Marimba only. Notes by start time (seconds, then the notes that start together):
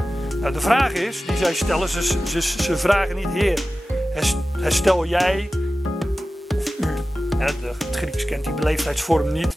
0.00 G#4
0.31 F4
0.80 G4
1.29 G#4
1.94 F4
2.59 C5
2.92 G#4
3.41 A#4
3.90 C5
4.55 F4
5.20 G#4
5.53 F4
6.02 G4
6.50 G#4
7.16 F4
7.81 C5
8.14 G#4
8.62 A#4
9.11 C5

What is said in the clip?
Nou, de vraag is, die zij stellen, ze, ze, ze vragen niet, Heer, herstel jij of u de, het Grieks kent die beleefdheidsvorm niet,